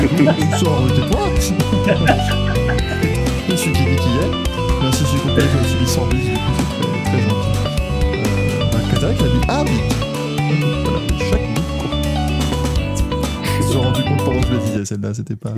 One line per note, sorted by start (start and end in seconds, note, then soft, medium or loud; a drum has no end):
0.00 1.11 G2 medium
0.00 0.17 D3 medium
0.00 0.40 B3 medium
0.00 0.41 D4 medium
0.00 0.65 F#4 medium
0.07 0.19 C#5 medium
0.18 1.83 D3 medium
0.18 0.31 B4 medium
0.18 ride medium
0.31 0.42 A4 medium
0.41 0.72 G2 loud
0.41 0.52 B3 medium
0.41 0.54 G4 medium
0.41 ride loud
0.52 1.12 D4 medium
0.52 0.65 A4 medium
0.65 1.10 F#4 medium
0.65 0.78 B4 medium
0.65 ride medium
0.77 0.98 G1 medium
0.77 0.89 C#5 medium
0.89 1.13 D2 medium
0.89 1.02 B4 medium
0.89 ride medium
1.02 1.13 D5 medium
1.12 2.55 G2 medium
1.12 2.31 F#4 medium
1.12 1.25 C#5 medium
1.12 kick loud
1.12 ride loud
1.24 1.36 C#2 loud
1.24 1.49 B4 medium
1.36 1.47 D2 medium
1.36 2.08 D4 medium
1.36 kick medium
1.36 snare soft
1.36 ride medium
1.49 1.61 G4 medium
1.60 1.81 G1 loud
1.60 2.76 B3 medium
1.60 1.71 B4 medium
1.60 snare loud
1.60 ride loud
1.73 1.96 B4 medium
1.84 2.79 D3 medium
1.84 ride medium
1.95 2.06 G1 medium
1.95 2.19 D5 medium
2.07 2.49 G1 medium
2.07 2.77 D4 medium
2.07 ride medium
2.19 2.30 F#5 medium
2.31 2.77 F#4 medium
2.31 2.55 D5 medium
2.31 ride medium
2.54 2.75 B1 medium
2.54 2.79 D2 medium
2.54 2.79 B4 medium
2.54 ride medium
2.78 4.21 F2 medium
2.78 3.50 F3 medium
2.78 3.26 A3 medium
2.78 3.04 C4 medium
2.78 3.02 G4 medium
2.78 kick loud
2.78 ride medium
2.82 3.98 E4 medium
3.02 3.15 F1 medium
3.02 3.73 C4 medium
3.02 3.14 A4 medium
3.02 ride medium
3.14 3.35 C2 medium
3.14 3.38 B4 medium
3.26 3.40 G3 medium
3.26 snare loud
3.26 ride loud
3.38 4.46 A3 medium
3.38 3.50 C5 medium
3.50 4.42 F3 medium
3.50 3.62 B4 medium
3.50 ride medium
3.62 3.74 A4 medium
3.74 4.05 F2 loud
3.74 4.43 C4 medium
3.74 3.86 G4 medium
3.74 ride medium
3.86 3.98 A4 medium
3.98 4.43 E4 medium
3.98 4.09 B4 medium
3.98 ride medium
4.09 4.30 F1 medium
4.09 4.21 C5 medium
4.21 4.43 F2 medium
4.21 4.33 B4 medium
4.21 ride medium
4.33 4.45 D5 medium
4.45 5.86 F2 medium
4.45 4.58 D4 medium
4.45 4.57 C5 medium
4.45 kick loud
4.45 ride loud
4.57 4.69 A1 loud
4.57 5.64 E4 medium
4.57 4.81 B4 medium
4.69 4.79 C2 medium
4.69 5.41 C4 medium
4.69 kick medium
4.69 snare soft
4.69 ride medium
4.81 4.93 A4 medium
4.92 5.13 F1 loud
4.92 6.10 A3 medium
4.92 5.03 C5 medium
4.92 snare loud
4.92 ride loud
5.04 5.28 C5 medium
5.16 6.09 F3 medium
5.16 snare soft
5.16 ride medium
5.28 5.38 F1 medium
5.28 5.52 D5 medium
5.40 5.81 F1 medium
5.40 6.09 C4 medium
5.40 snare soft
5.40 ride loud
5.52 5.64 E5 medium
5.63 6.09 E4 medium
5.63 5.87 C5 medium
5.63 ride medium
5.87 6.08 F1 medium
5.87 6.08 F2 medium
5.87 6.11 B4 medium
5.87 snare soft
5.87 ride medium
6.11 7.54 G2 medium
6.11 6.35 F#4 medium
6.11 7.30 F#4 medium
6.11 kick loud
6.11 crash medium
6.35 6.48 G1 medium
6.35 7.06 D4 medium
6.35 6.47 A4 medium
6.35 ride medium
6.47 6.68 D2 medium
6.47 6.70 B4 medium
6.59 7.75 B3 medium
6.59 snare loud
6.59 ride loud
6.70 6.82 C#5 medium
6.82 8.47 D3 medium
6.82 6.94 B4 medium
6.82 ride medium
6.94 7.05 A4 medium
7.06 7.37 G2 loud
7.06 8.01 D4 medium
7.06 7.18 G4 medium
7.06 ride loud
7.18 7.30 A4 medium
7.30 7.77 F#4 medium
7.30 7.41 B4 medium
7.30 ride medium
7.41 7.63 G1 medium
7.41 7.53 C#5 medium
7.53 7.78 D2 medium
7.53 7.65 B4 medium
7.53 snare soft
7.53 ride medium
7.66 7.78 D5 medium
7.77 8.72 G2 medium
7.77 9.43 F#4 medium
7.77 7.89 C#5 medium
7.77 kick loud
7.77 ride medium
7.89 8.01 C#2 loud
7.89 8.13 B4 medium
8.01 8.12 D2 medium
8.01 8.14 B3 medium
8.01 kick medium
8.01 ride medium
8.13 9.44 D4 medium
8.13 8.25 G4 medium
8.25 8.46 G1 loud
8.25 9.41 B3 medium
8.25 8.36 B4 medium
8.25 snare loud
8.25 ride loud
8.37 8.61 B4 medium
8.49 10.14 D3 medium
8.49 snare soft
8.49 ride medium
8.60 8.71 G1 medium
8.60 8.84 D5 medium
8.72 9.14 G1 medium
8.72 8.96 G2 medium
8.72 ride loud
8.84 8.96 F#5 medium
8.96 9.19 F#2 medium
8.96 9.19 D5 medium
8.96 ride medium
9.19 9.40 B1 medium
9.19 9.43 E2 medium
9.19 9.43 B4 medium
9.19 ride medium
9.42 11.08 D2 medium
9.42 9.64 D2 loud
9.42 9.66 F#4 medium
9.42 10.61 F#4 medium
9.42 kick loud
9.42 ride loud
9.66 9.81 D2 medium
9.66 9.79 B3 medium
9.66 9.78 A4 medium
9.66 snare soft
9.66 ride medium
9.78 10.00 A1 medium
9.78 10.38 C#4 medium
9.78 10.02 B4 medium
9.90 11.06 A3 medium
9.90 snare loud
9.90 ride loud
10.02 10.14 C#5 medium
10.14 11.80 D3 medium
10.14 10.26 B4 medium
10.14 snare soft
10.14 ride medium
10.26 10.38 A4 medium
10.38 10.69 D3 loud
10.38 10.49 B3 medium
10.38 10.50 G4 medium
10.38 ride loud
10.49 11.09 C#4 medium
10.49 10.62 A4 medium
10.61 11.06 F#4 medium
10.61 10.73 B4 medium
10.61 ride medium
10.73 10.95 D2 medium
10.73 10.85 C#5 medium
10.84 11.06 A2 medium
10.84 10.97 B4 medium
10.84 ride medium
10.97 11.09 D5 medium
11.09 12.76 D2 medium
11.09 12.28 F#4 medium
11.09 11.21 C#5 medium
11.09 kick loud
11.09 ride medium
11.20 11.35 F#2 loud
11.20 11.45 B4 medium
11.32 11.43 A1 medium
11.32 12.04 C#4 medium
11.32 kick medium
11.32 ride medium
11.45 11.57 A4 medium
11.56 11.78 D2 loud
11.56 12.74 A3 medium
11.56 11.68 C#5 medium
11.56 snare loud
11.56 ride loud
11.69 11.92 C#5 medium
11.80 12.75 D3 medium
11.80 ride medium
11.92 12.03 D2 medium
11.92 12.16 D5 medium
12.03 12.46 D2 medium
12.03 12.73 C#4 medium
12.03 ride loud
12.16 12.28 F#5 medium
12.28 12.73 F#4 medium
12.28 12.52 D5 medium
12.28 ride medium
12.40 snare medium
12.52 12.72 D2 medium
12.52 12.73 A2 medium
12.52 12.76 B4 medium
12.52 snare medium
12.64 snare loud
12.76 12.97 G1 medium
12.76 14.42 G2 medium
12.76 13.24 D3 medium
12.76 13.47 B3 medium
12.76 13.25 D4 medium
12.76 13.72 E4 medium
12.76 13.00 C#5 medium
12.76 kick loud
12.76 closed hi-hat medium
12.99 kick medium
12.99 closed hi-hat medium
13.11 13.32 D2 medium
13.11 13.24 B4 medium
13.23 14.77 D3 medium
13.23 13.96 D4 medium
13.23 13.35 D5 medium
13.23 snare loud
13.23 closed hi-hat medium
13.35 13.47 B4 medium
13.47 13.68 G1 medium
13.47 14.43 B3 medium
13.47 13.72 B4 medium
13.47 closed hi-hat medium
13.71 13.92 G1 medium
13.71 14.20 E4 medium
13.71 13.83 D5 medium
13.71 closed hi-hat medium
13.83 13.95 B4 medium
13.95 14.43 D2 medium
13.95 14.77 D4 medium
13.95 14.06 D5 medium
13.95 closed hi-hat medium
14.06 14.27 G2 medium
14.06 14.18 G4 medium
14.19 14.77 E4 soft
14.19 14.31 B4 medium
14.19 closed hi-hat medium
14.31 14.41 E1 medium
14.31 14.43 G4 medium
14.43 14.63 G2 medium
14.43 14.77 G2 medium
14.43 14.77 B3 medium
14.43 14.55 D5 medium
14.43 kick loud
14.43 closed hi-hat medium
14.55 14.77 C#5 medium
14.66 closed hi-hat medium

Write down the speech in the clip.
tu sors de tais-toi C'est celui qui dit qui est. Merci Chicon Pyrex, aussi mis 100 bits, du coup, c'est très, très gentil. Euh, qui a mis un bit. Voilà, mais chaque bit compte. Je me suis rendu compte pendant que je le disais, celle-là, c'était pas.